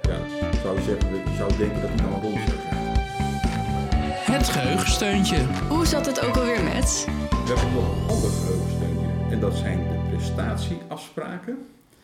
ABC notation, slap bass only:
X:1
M:4/4
L:1/16
Q:1/4=124
K:Em
V:1 name="Slap bass" clef=bass
E,,,2 z E,, z2 B,,,2 z2 G,,,2 z B,,, F,,, G,,, | A,,,2 z A,, z2 A,,,3 z ^C,,2 A,,,2 C,,2 | D,,2 z D, z2 F,,2 z2 D,,2 z F,, F,,, G,,, | A,,,2 z A,, z2 B,,,3 z D,,2 B,,,2 E,,,2- |
E,,,16- | E,,,16 |]